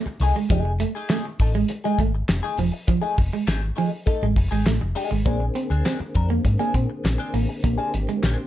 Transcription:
0.06 muted fingered electric bass stroke, muted clean electric guitar stroke
0.20 fingered electric bass C2, clean electric guitar A3 D#4 G#4, open hi-hat
0.36 clean electric guitar G#3, muted clean electric guitar stroke
0.50 fingered electric bass F1, clean electric guitar F3 A3 D#4 G#4, kick, closed hi-hat
0.65 muted clean electric guitar stroke
0.80 clean electric guitar A3, muted clean electric guitar stroke, closed hi-hat
0.95 clean electric guitar A3 D#4 G#4
1.09 clean electric guitar A3 D#4 G#4, snare, clap, closed hi-hat
1.26 muted clean electric guitar stroke
1.39 fingered electric bass A1, clean electric guitar A3 D#4 A4, kick, open hi-hat
1.54 clean electric guitar G#3, muted clean electric guitar stroke
1.68 muted clean electric guitar stroke, closed hi-hat
1.84 clean electric guitar G#3 A3 D#4 G#4
1.98 fingered electric bass G#1, clean electric guitar A3, muted clean electric guitar stroke, kick, closed hi-hat
2.15 muted clean electric guitar stroke
2.28 fingered electric bass F1, muted clean electric guitar stroke, snare, clap, closed hi-hat
2.43 clean electric guitar A3 D#4 G#4
2.58 fingered electric bass E1, clean electric guitar F3, open hi-hat
2.72 muted clean electric guitar stroke
2.87 clean electric guitar F3, muted clean electric guitar stroke, kick, closed hi-hat
3.02 clean electric guitar A3 D#4 G#4
3.17 fingered electric bass F1, muted clean electric guitar stroke, kick, open hi-hat
3.33 clean electric guitar G#3, muted clean electric guitar stroke
3.47 fingered electric bass G#1, clean electric guitar A3 D#4 G#4, snare, clap, closed hi-hat
3.62 muted clean electric guitar stroke
3.76 clean electric guitar F3 A3 D#4 G#4, open hi-hat
3.91 muted clean electric guitar stroke
4.06 clean electric guitar A3 D#4 A4, kick, closed hi-hat
4.22 fingered electric bass A1, clean electric guitar G#3
4.36 fingered electric bass F1, muted clean electric guitar stroke, kick, open hi-hat
4.51 fingered electric bass G#1, clean electric guitar G#3 A3 D#4 G#4
4.66 fingered electric bass A1, clean electric guitar A3, muted clean electric guitar stroke, snare, clap, closed hi-hat
4.81 fingered electric bass F1, muted clean electric guitar stroke
4.95 clean electric guitar A3 D#4 G#4, open hi-hat
5.11 fingered electric bass G#1, clean electric guitar G#3, muted clean electric guitar stroke
5.25 fingered electric bass A#1, tonewheel organ D3 A#3 C4 G#4, clean electric guitar A#3 C4 D4 G#4, kick, closed hi-hat
5.40 muted clean electric guitar stroke
5.55 clean electric guitar C4, muted clean electric guitar stroke, closed hi-hat
5.70 fingered electric bass D2, clean electric guitar C4 D4 G#4, closed hi-hat
5.85 clean electric guitar C4 D4 G#4, snare, clap, closed hi-hat
6.00 muted clean electric guitar stroke, muted fingered electric bass stroke
6.15 fingered electric bass F2, clean electric guitar C4 D4 A#4, kick, closed hi-hat
6.30 clean electric guitar A#3, muted clean electric guitar stroke
6.44 fingered electric bass G#2, muted clean electric guitar stroke, kick, closed hi-hat
6.59 clean electric guitar A#3 C4 D4 G#4, closed hi-hat
6.74 fingered electric bass A#2, clean electric guitar C4, kick, closed hi-hat
6.90 muted clean electric guitar stroke
7.04 fingered electric bass A#1, muted clean electric guitar stroke, snare, clap, closed hi-hat
7.18 clean electric guitar C4 D4 G#4
7.33 fingered electric bass A1, clean electric guitar A#3, muted clean electric guitar stroke, open hi-hat
7.49 muted clean electric guitar stroke
7.63 fingered electric bass A#1, clean electric guitar A#3, tonewheel organ G4, muted clean electric guitar stroke, kick, closed hi-hat
7.78 clean electric guitar C4 D4 G#4
7.94 fingered electric bass G#1, muted clean electric guitar stroke, closed hi-hat
8.09 clean electric guitar G#3, muted clean electric guitar stroke, closed hi-hat
8.23 fingered electric bass A#1, clean electric guitar C4 D4 G#4, snare, clap, closed hi-hat
8.38 muted clean electric guitar stroke

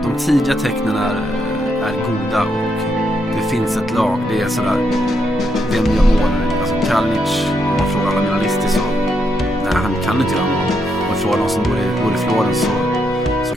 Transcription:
Already playing: clean electric guitar B3 E4
0.04 clean electric guitar D3, string section D3 A3 C4 G4 C5
0.37 clean electric guitar A3
0.69 clean electric guitar C4
1.02 clean electric guitar A3
1.33 clean electric guitar C4
1.66 clean electric guitar A3
1.98 clean electric guitar A2, string section E3 A4
2.31 clean electric guitar A3
2.63 clean electric guitar C4
2.97 clean electric guitar A3
3.27 clean electric guitar C4
3.60 clean electric guitar A3
3.93 clean electric guitar B2, string section D#3 F#3 B3 F#4 B4
4.25 clean electric guitar B3
4.57 clean electric guitar D#4
4.90 clean electric guitar B3, snare
5.07 snare
5.21 clean electric guitar D#4
5.39 snare
5.54 clean electric guitar B3, snare
5.71 snare
5.86 clean electric guitar E2, string section D3 G3 B3 E4 B4, kick, crash
6.17 clean electric guitar D4, ride
6.50 clean electric guitar E4, ride
6.82 clean electric guitar D4, snare, ride
7.15 clean electric guitar E4, ride
7.46 clean electric guitar D4, ride
7.78 clean electric guitar G3, string section F#4, kick, ride
8.11 clean electric guitar D4, ride
8.42 clean electric guitar F#4, ride
8.74 clean electric guitar D4, snare, ride
9.07 clean electric guitar F#4, ride
9.39 clean electric guitar D4, kick, ride
9.71 clean electric guitar F#2, string section C#3 F#3 A#3 E4 A#4, kick, ride
10.03 clean electric guitar E4, ride
10.36 clean electric guitar F#4, ride
10.68 clean electric guitar E4, snare, ride
11.01 clean electric guitar F#4, ride
11.32 clean electric guitar E4, ride
11.65 clean electric guitar B2, string section D#3 B3 F#4 B4, kick, ride
11.97 clean electric guitar D#4, ride
12.28 clean electric guitar F#4, ride
12.62 clean electric guitar D#4, snare, ride
12.93 clean electric guitar F#4, ride
13.25 clean electric guitar D#4, kick, ride

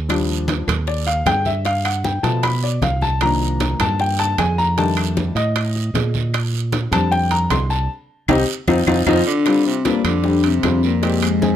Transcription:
Already playing: fingered electric bass D#2
0.09 grand piano F3 G3 D4, high bongo, high conga, high timbale, long guiro, claves
0.28 high bongo, high conga
0.48 high bongo, high conga, high timbale, short guiro
0.67 fingered electric bass D#2, high conga, low conga, high timbale, short guiro, claves
0.87 grand piano D5, high bongo, high conga, long guiro
1.07 grand piano F5, high bongo, high conga, high timbale
1.26 fingered electric bass G2, grand piano G5, high bongo, low bongo, high conga, high timbale, low timbale, short guiro, claves
1.45 grand piano E5, high bongo, high conga, short guiro
1.65 grand piano F5, high bongo, high conga, high timbale, long guiro
1.85 grand piano F#5, high bongo, high conga, high timbale, claves
2.04 grand piano G5, high bongo, high conga, short guiro
2.23 fingered electric bass B2, grand piano F3 A3 B3 A5, high conga, high timbale, short guiro
2.43 grand piano B5, high bongo, high conga, high timbale, long guiro, claves
2.63 grand piano D5, high bongo, high conga
2.81 fingered electric bass C2, grand piano F5, high bongo, low bongo, high conga, high timbale, short guiro
3.01 grand piano A5, high bongo, high conga, short guiro
3.21 grand piano D#3 F3 A#3 D4 A#5, high bongo, high timbale, long guiro, claves
3.41 high bongo, high conga
3.60 high bongo, high conga, high timbale, short guiro
3.79 fingered electric bass G2, grand piano A5, high conga, low conga, high timbale, short guiro, claves
3.99 grand piano G5, high bongo, high conga, long guiro
4.19 grand piano A5, high bongo, high conga, high timbale
4.38 fingered electric bass F2, grand piano G#5, high bongo, low bongo, high conga, high timbale, low timbale, short guiro, claves
4.58 grand piano A#5, high bongo, short guiro
4.77 grand piano D#3 G3 A3 D4 A5, high bongo, high timbale, long guiro
4.97 high bongo, high conga, high timbale, claves
5.17 high bongo, high conga, short guiro
5.35 fingered electric bass A2, grand piano D#5, high conga, high timbale, short guiro
5.56 high bongo, high conga, high timbale, long guiro, claves
5.76 high bongo, high conga
5.94 fingered electric bass A#2, high bongo, low bongo, high conga, high timbale, low timbale, short guiro
6.14 high bongo, high conga, short guiro
6.34 high bongo, high conga, high timbale, long guiro, claves
6.53 high bongo, high conga
6.72 high bongo, high conga, high timbale, short guiro
6.91 fingered electric bass F2, grand piano G3 C4 D4 A5, high conga, low conga, high timbale, short guiro, claves
7.12 grand piano G5, high bongo, high conga, long guiro
7.31 grand piano A#5, high bongo, high conga, high timbale
7.50 fingered electric bass C2, grand piano C6, high bongo, low bongo, high conga, high timbale, low timbale, short guiro, claves
7.70 grand piano A5, high bongo, short guiro
8.28 fingered electric bass C2, grand piano C4 D#4 G4, high bongo, high conga, high timbale, long guiro, claves
8.67 fingered electric bass F2, grand piano C4 D#4 F4, high bongo, high conga, high timbale, long guiro, claves
8.87 fingered electric bass F2, grand piano C4 D#4 F4, high bongo, high conga, high timbale, long guiro, claves
9.06 fingered electric bass F2, tenor saxophone F3, grand piano C4 D#4 F4, vibraphone F4, high bongo, high conga, high timbale, long guiro, claves
9.26 tenor saxophone D3, vibraphone D4
9.46 grand piano G3 C4 D4 F4, high bongo, high conga, high timbale, long guiro, claves
9.65 tenor saxophone C3, vibraphone C4, high bongo, high conga
9.84 tenor saxophone A#2, grand piano G3 C4 D4 F4, vibraphone A#3, high bongo, high conga, high timbale, short guiro
10.04 fingered electric bass F2, tenor saxophone D3, vibraphone D4, high timbale, short guiro, claves
10.24 grand piano G3 C4 D4 G4, high bongo, high conga, long guiro
10.44 tenor saxophone C3, vibraphone C4, high bongo, high conga, high timbale
10.62 fingered electric bass F2, grand piano G3 C4 D4 F4, high bongo, low bongo, high conga, high timbale, low timbale, short guiro, claves
10.83 tenor saxophone A#2, vibraphone A#3, high bongo, short guiro
11.02 tenor saxophone A#2, grand piano G#3 C4 D#4 G4, vibraphone A#3, high bongo, high conga, high timbale, long guiro
11.22 tenor saxophone G#2, vibraphone G#3, high bongo, high conga, high timbale, claves
11.42 grand piano G#3 C4 D#4 G#4, high bongo, high conga, short guiro

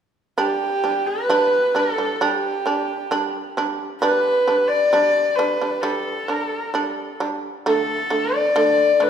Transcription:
0.38 shamisen G3 D4, horsehead fiddle G4
0.84 shamisen G3 D4
1.07 horsehead fiddle B4
1.30 shamisen G3 D4
1.75 shamisen G3 D4, horsehead fiddle A4
1.98 shamisen G3 D4
2.21 shamisen G3 D4, horsehead fiddle G4
2.66 shamisen G3 D4
3.11 shamisen G3 D4
3.57 shamisen G3 D4
4.00 shamisen G3 D4, horsehead fiddle B4
4.47 shamisen G3 D4
4.68 horsehead fiddle D5
4.93 shamisen G3 D4
5.36 shamisen G3 D4, horsehead fiddle B4
5.61 shamisen G3 D4
5.81 shamisen G3 D4, horsehead fiddle A4
6.28 shamisen G3 D4, horsehead fiddle A#4
6.43 horsehead fiddle A4
6.57 horsehead fiddle A#4
6.70 shamisen G3, horsehead fiddle A4
6.75 shamisen D4
7.20 shamisen G3 D4
7.66 shamisen D3 A3, horsehead fiddle A4
8.10 shamisen D3 A3
8.35 horsehead fiddle D5
8.56 shamisen D3 A3
9.00 shamisen D3 A3, horsehead fiddle B4

